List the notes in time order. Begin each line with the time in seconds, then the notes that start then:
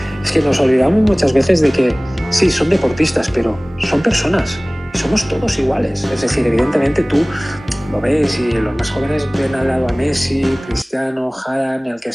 Already playing: G1 G3 B3 D4 B4
0.25 B3
0.39 snare
0.52 G3, snare, open hi-hat
0.80 F1 F3
1.07 F3, kick, open hi-hat
1.63 F4, snare, open hi-hat
1.90 C2 C4, kick
2.18 F2 A4, kick, open hi-hat
2.45 F1 F4, kick
2.72 A3, snare, open hi-hat
3.01 C4
3.27 F1 F3, kick, open hi-hat
3.83 F4, snare, open hi-hat
4.11 A1 C4, kick
4.39 F1 A4, kick, open hi-hat
4.67 F4
4.94 A1 A3, snare, open hi-hat
5.22 G1 C4
5.48 G1 G3, kick, open hi-hat
6.03 B3, snare, open hi-hat
6.31 D2 D4, kick
6.58 G2 B4, kick, open hi-hat
6.86 G1 B3, kick
7.14 G3, snare, open hi-hat
7.41 D4
7.68 G1 G3, kick, open hi-hat
8.23 B3, snare, open hi-hat
8.51 B1 D4, kick
8.79 G1 B4, kick, open hi-hat
9.07 B3
9.34 G3, snare, open hi-hat
9.61 F1 F3
9.89 F3, kick, open hi-hat
10.43 F4, snare, open hi-hat
10.70 C2 C4, kick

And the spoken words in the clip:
es que nos olvidamos muchas veces de que sí, son deportistas, pero son personas y somos todos iguales. Es decir, evidentemente tú lo ves y los más jóvenes ven al lado a Messi, Cristiano, Haaland, el que